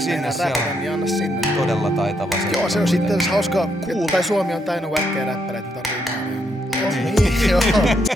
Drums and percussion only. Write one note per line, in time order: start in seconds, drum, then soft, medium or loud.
0.55 finger snap loud
1.43 finger snap medium
2.32 finger snap loud
2.54 finger snap medium
3.20 finger snap medium
4.08 finger snap medium
4.96 finger snap medium
5.85 finger snap medium
6.07 finger snap medium
6.73 finger snap medium
7.17 kick loud
7.17 shaker medium
7.61 finger snap loud
7.61 shaker medium
7.84 low bongo soft